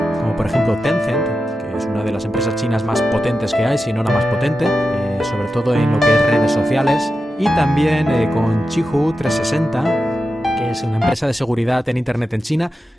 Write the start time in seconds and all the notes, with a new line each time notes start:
Already playing: E2 G#3 D5
0.00 D4 E4
0.53 A2 E5
0.84 D5
1.13 A3 C4 E4 C5
1.73 A3 C4 E4
2.34 A2 C5
2.92 A3 C4 G4 D5
3.53 E5
4.08 B2 D5
4.63 B3 D4 G4 D5
5.20 B4
5.75 D3
6.02 D5
6.32 A3 D4 F4
6.87 A5
7.46 E2 G#5
8.06 G#3 B3 E4 E5
9.25 A2 D5
9.85 A3 B3 E4 E5
10.44 G5
11.02 F2 F5